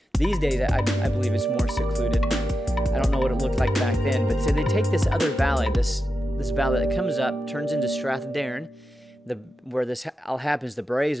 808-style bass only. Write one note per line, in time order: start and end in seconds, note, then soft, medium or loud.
0.15 0.67 G1 medium
0.69 1.40 G2 loud
1.77 2.48 G#1 loud
2.68 3.02 A#1 medium
3.04 3.57 G1 loud
3.58 4.29 G2 loud
4.30 4.65 G1 loud
4.66 5.19 G2 medium
5.39 5.73 D2 loud
5.75 6.97 G1 loud